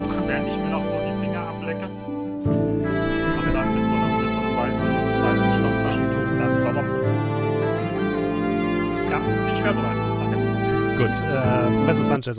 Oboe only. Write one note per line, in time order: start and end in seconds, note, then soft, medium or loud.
2.84 3.65 E4 loud
3.64 4.78 A4 medium
4.79 5.92 G4 medium
5.90 7.02 C4 medium
7.03 7.64 D4 medium
7.62 7.79 E4 medium
7.78 8.00 F4 medium
7.98 8.16 G4 medium
8.14 9.09 F4 medium
9.08 9.26 A4 medium
9.28 9.64 G4 medium
9.63 10.10 A4 medium
10.36 11.46 G4 medium
11.44 12.16 A4 medium